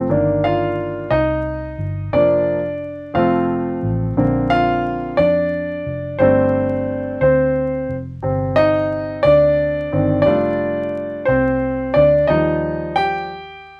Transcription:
0.09 1.07 G1 medium
0.09 1.07 D#3 soft
0.09 1.07 A#3 soft
0.09 1.08 D4 soft
0.44 1.08 F4 medium
0.44 1.13 F5 medium
1.11 1.75 C2 medium
1.11 2.09 D#4 medium
1.11 2.16 D#5 medium
1.78 2.10 G1 medium
2.13 3.11 F1 medium
2.13 2.58 F3 soft
2.13 2.58 A#3 soft
2.13 3.12 D4 medium
2.13 3.18 D5 medium
3.14 3.79 F1 medium
3.14 4.12 F3 soft
3.14 4.12 A3 soft
3.14 4.13 C4 medium
3.14 3.87 F4 medium
3.14 3.87 F5 medium
3.83 4.14 A1 medium
4.16 5.14 A#1 medium
4.16 5.14 D3 soft
4.16 5.14 A#3 soft
4.16 5.15 C4 soft
4.50 5.15 F4 medium
4.50 5.20 F5 loud
5.17 5.82 F2 medium
5.17 6.16 D4 medium
5.17 6.22 D5 medium
5.86 6.18 F1 medium
6.19 7.18 G1 medium
6.19 7.17 G3 soft
6.19 7.17 A3 soft
6.19 7.18 C4 medium
6.19 7.18 D4 medium
6.19 7.17 C5 medium
7.21 7.85 D2 medium
7.21 7.94 C4 soft
7.21 7.93 C5 medium
7.89 8.21 F1 medium
8.22 9.21 G1 medium
8.22 10.22 C3 soft
8.22 9.91 C4 soft
8.56 9.21 D#4 medium
8.56 9.26 D#5 loud
9.23 9.88 D2 medium
9.23 9.92 D4 medium
9.23 10.20 D5 medium
9.92 10.25 G1 medium
9.92 10.23 D#3 soft
9.92 10.23 C4 soft
9.92 10.23 D4 soft
10.22 12.25 G3 soft
10.22 12.25 A3 soft
10.22 11.29 D5 medium
10.26 11.24 F1 medium
10.26 11.24 D4 medium
10.26 12.25 F4 soft
11.25 11.92 C2 medium
11.25 12.01 C4 medium
11.25 11.97 C5 medium
11.94 12.28 D2 medium
11.94 12.27 D4 medium
11.94 12.29 D5 medium
12.28 13.79 D#2 medium
12.28 13.26 F3 soft
12.28 13.27 G3 soft
12.28 12.93 D#4 medium
12.28 12.98 D#5 medium
12.96 13.79 G4 medium
12.96 13.79 G5 medium

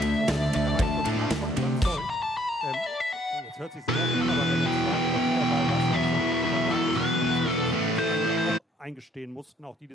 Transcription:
0.00 0.14 D2 medium
0.00 0.25 D3 medium
0.00 0.26 A3 medium
0.00 1.80 D4 medium
0.00 1.80 A4 medium
0.00 0.28 E5 loud
0.00 1.80 E5 loud
0.00 ride medium
0.28 0.47 D2 medium
0.28 0.51 D3 medium
0.28 0.51 A3 medium
0.28 0.54 D5 medium
0.28 snare loud
0.28 ride loud
0.53 0.73 D2 medium
0.53 0.77 D3 medium
0.53 0.77 A3 medium
0.53 0.80 D5 medium
0.53 ride medium
0.79 0.98 D2 loud
0.79 1.03 D3 medium
0.79 1.03 A3 medium
0.79 1.06 A5 loud
0.79 kick loud
0.79 ride medium
1.04 1.24 A2 medium
1.04 1.29 D3 medium
1.04 1.29 A3 loud
1.04 1.29 D4 loud
1.04 ride medium
1.30 1.49 D2 medium
1.30 1.54 D3 medium
1.30 1.54 A3 medium
1.30 snare loud
1.30 ride loud
1.57 1.75 C3 medium
1.57 1.80 D3 medium
1.57 1.80 A3 medium
1.57 ride medium
1.82 1.96 D6 medium
1.82 kick loud
1.82 crash medium
1.98 2.09 B5 medium
2.10 2.22 A#5 medium
2.22 2.34 A5 loud
2.37 2.48 B5 loud
2.48 2.61 A#5 medium
2.61 2.73 A5 medium
2.74 2.86 E5 medium
2.86 3.00 D5 loud
3.00 3.12 E5 medium
3.13 3.37 F#5 loud
3.88 4.13 E2 medium
3.88 4.13 B2 medium
3.88 4.15 E3 loud
3.88 7.70 E3 medium
3.88 7.70 F#3 loud
3.88 7.70 B3 medium
3.88 4.21 B4 loud
4.14 4.39 E2 medium
4.14 4.39 B2 medium
4.14 4.40 E3 loud
4.21 4.28 A4 medium
4.29 4.68 B4 loud
4.40 4.64 E2 loud
4.40 4.65 B2 loud
4.40 4.66 E3 loud
4.66 4.91 E2 medium
4.66 4.91 B2 medium
4.66 4.92 E3 medium
4.66 4.92 G5 loud
4.92 5.15 E2 loud
4.92 5.16 B2 loud
4.92 5.17 E3 loud
4.92 5.68 G5 loud
5.16 5.41 E2 medium
5.16 5.41 B2 loud
5.16 5.42 E3 medium
5.42 5.66 E2 medium
5.42 5.66 B2 loud
5.42 5.68 E3 medium
5.67 5.92 E2 medium
5.67 5.92 B2 medium
5.67 5.93 E3 medium
5.67 5.95 G5 loud
5.93 6.18 E2 loud
5.93 6.18 B2 loud
5.93 6.20 E3 loud
5.93 6.31 E5 loud
6.19 6.43 E2 medium
6.19 6.43 B2 loud
6.19 6.44 E3 medium
6.32 6.72 E5 loud
6.44 6.68 E2 medium
6.44 6.69 B2 loud
6.44 6.70 E3 loud
6.70 6.95 E2 medium
6.70 6.96 B2 medium
6.70 6.96 E3 loud
6.70 6.95 A4 medium
6.96 7.21 E2 loud
6.96 7.21 B2 loud
6.96 7.22 E3 loud
6.96 7.50 B4 medium
7.22 7.45 E2 medium
7.22 7.46 B2 loud
7.22 7.47 E3 loud
7.46 7.71 E2 medium
7.46 7.71 B2 loud
7.46 7.73 E3 loud
7.46 7.70 A4 medium
7.72 7.97 A2 loud
7.72 7.98 E3 loud
7.72 8.59 A3 medium
7.72 7.98 A3 loud
7.72 8.59 E4 medium
7.72 8.59 C5 medium
7.98 8.24 A2 loud
7.98 8.25 E3 loud
7.98 8.24 A3 loud
7.98 8.34 C5 medium
8.25 8.48 A2 medium
8.25 8.50 E3 medium
8.25 8.49 A3 medium
8.37 8.59 C5 loud
8.50 8.59 A2 medium
8.50 8.59 E3 loud
8.50 8.59 A3 loud

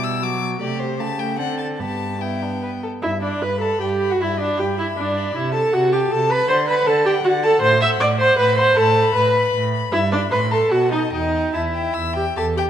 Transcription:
0.00 0.60 B2 medium
0.00 0.23 G3 soft
0.00 0.24 E4 medium
0.00 0.25 E6 medium
0.22 0.60 F#3 soft
0.22 0.61 F#4 soft
0.22 0.42 D6 medium
0.60 1.01 C3 medium
0.60 0.96 A3 soft
0.60 0.97 G4 medium
0.60 0.81 D5 medium
0.80 1.02 C5 medium
0.99 1.40 C#3 soft
0.99 1.07 A3 soft
0.99 1.38 G4 soft
0.99 1.21 A5 medium
1.18 1.39 A3 soft
1.18 1.38 G5 medium
1.38 1.81 D3 soft
1.38 1.81 C4 soft
1.38 1.81 A4 soft
1.38 1.58 F#5 medium
1.58 1.66 A5 medium
1.79 2.83 G2 soft
1.79 2.20 B3 soft
1.79 2.21 G4 soft
1.79 2.23 A5 medium
2.21 2.81 B3 soft
2.21 2.44 E4 soft
2.21 2.83 G5 soft
2.42 2.61 D4 soft
2.62 2.70 B4 medium
2.83 2.91 A4 soft
3.02 3.37 G2 medium
3.02 3.10 E4 medium
3.02 3.21 E5 medium
3.22 3.44 D4 medium
3.22 3.41 D5 soft
3.22 3.61 B5 soft
3.41 3.77 G2 medium
3.41 3.60 B4 medium
3.41 3.63 B5 medium
3.61 3.80 A4 medium
3.61 3.80 A5 medium
3.61 4.00 B5 soft
3.81 4.16 G2 medium
3.81 4.13 G4 medium
3.81 3.89 G5 medium
4.01 4.20 B5 soft
4.10 4.23 F#4 medium
4.10 4.14 F#5 medium
4.20 4.54 G2 medium
4.20 4.40 E4 medium
4.20 4.41 E5 medium
4.20 4.39 B5 soft
4.39 4.61 D4 medium
4.39 4.57 D5 medium
4.39 4.76 B5 soft
4.58 4.93 G2 soft
4.58 4.78 G4 medium
4.58 4.66 G5 medium
4.77 4.86 E4 medium
4.77 4.99 E5 soft
4.77 5.15 B5 soft
4.97 5.31 G2 medium
4.97 5.35 D4 medium
4.97 5.37 D5 medium
5.16 5.35 B5 soft
5.35 5.69 C3 medium
5.35 5.54 E4 medium
5.35 5.54 E5 medium
5.54 5.75 A4 medium
5.54 5.73 A5 medium
5.54 5.91 A5 medium
5.73 6.07 C3 medium
5.73 5.94 F#4 medium
5.73 5.92 F#5 medium
5.92 6.13 G4 medium
5.92 6.00 G5 medium
5.92 6.29 A5 soft
6.11 6.44 C3 medium
6.11 6.32 A4 medium
6.11 6.33 A5 medium
6.30 6.48 B4 loud
6.30 6.49 A5 medium
6.30 6.51 B5 medium
6.49 6.82 D3 medium
6.49 6.57 C5 medium
6.49 6.67 F#5 medium
6.49 6.68 C6 medium
6.68 6.88 B4 medium
6.68 7.04 F#5 medium
6.68 6.86 B5 medium
6.87 7.20 D3 medium
6.87 7.05 A4 medium
6.87 7.07 A5 medium
7.06 7.13 G4 medium
7.06 7.42 F#5 medium
7.06 7.24 G5 medium
7.24 7.57 D3 medium
7.24 7.32 F#4 medium
7.24 7.45 F#5 medium
7.43 7.61 A4 loud
7.43 7.62 F#5 medium
7.43 7.61 A5 medium
7.62 7.96 A2 medium
7.62 7.81 C5 loud
7.62 7.81 C6 loud
7.81 7.89 E5 loud
7.81 8.18 F#5 medium
7.81 7.89 E6 medium
8.00 8.34 A2 medium
8.00 8.08 D5 medium
8.00 8.08 D6 medium
8.19 8.38 C5 loud
8.19 8.57 F#5 medium
8.19 8.28 C6 medium
8.38 8.73 A2 medium
8.38 8.57 B4 loud
8.38 8.59 B5 medium
8.57 8.78 C5 loud
8.57 8.77 F#5 medium
8.57 8.76 C6 medium
8.77 9.11 A2 medium
8.77 9.14 A4 loud
8.77 9.15 A5 loud
8.77 8.96 B5 medium
8.97 9.35 B5 medium
9.14 9.50 A2 medium
9.14 9.53 B4 medium
9.14 9.54 B5 medium
9.36 9.73 B5 medium
9.54 9.89 A2 medium
9.74 9.93 B5 medium
9.92 10.28 G2 medium
9.92 10.00 E4 medium
9.92 10.11 E5 medium
10.12 10.20 D4 medium
10.12 10.20 D5 medium
10.12 10.31 B5 medium
10.31 10.67 A2 medium
10.31 10.39 B4 medium
10.31 10.53 B5 medium
10.31 10.51 C6 medium
10.51 10.73 A4 medium
10.51 10.72 A5 medium
10.51 10.71 C6 soft
10.71 11.08 B2 medium
10.71 10.91 F#4 medium
10.71 10.91 F#5 medium
10.71 10.91 A5 soft
10.91 10.99 D#4 medium
10.91 11.12 D#5 medium
10.91 11.12 A5 soft
11.12 11.50 E2 medium
11.12 11.56 D#4 medium
11.12 11.54 D#5 medium
11.12 11.34 G5 soft
11.34 11.51 G5 soft
11.53 11.91 E2 medium
11.53 12.16 E4 medium
11.53 12.15 E5 soft
11.53 11.61 A5 medium
11.74 11.96 G5 medium
11.94 12.33 E2 soft
11.94 12.15 E6 medium
12.16 12.24 G4 medium
12.16 12.36 G5 medium
12.37 12.69 E2 medium
12.37 12.45 G4 medium
12.37 12.56 A4 medium
12.37 12.45 A5 medium
12.57 12.65 G4 medium
12.57 12.65 G4 soft
12.57 12.65 G5 medium

